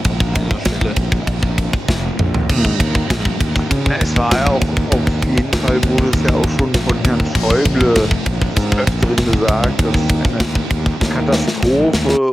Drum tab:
CC |----------------|x---------------|----------------|x---------------|
RD |x-x-x-x-x-x-----|--x-x-x-x-x-x-x-|x-x-x-x-x-x-x-x-|--x-x-x-x-x-x-x-|
SD |----o-------o---|----o-------o---|----o-------o---|----o-------o---|
T2 |--------------o-|----------------|----------------|----------------|
FT |---------------o|----------------|----------------|----------------|
BD |ooooooooooooo---|oooooooooooooooo|oooooooooooooooo|oooooooooooooooo|

CC |----------------|
RD |x-x-x-x---------|
SD |----o---o-ooo-oo|
T2 |----------------|
FT |----------------|
BD |ooooooooo---o---|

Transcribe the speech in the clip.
von einer Stelle geleitet wird. Hm, hm. Na, es war ja auch, auf jeden Fall wurde es ja auch schon von Herrn Schäuble des Öfteren gesagt, dass eine Katastrophe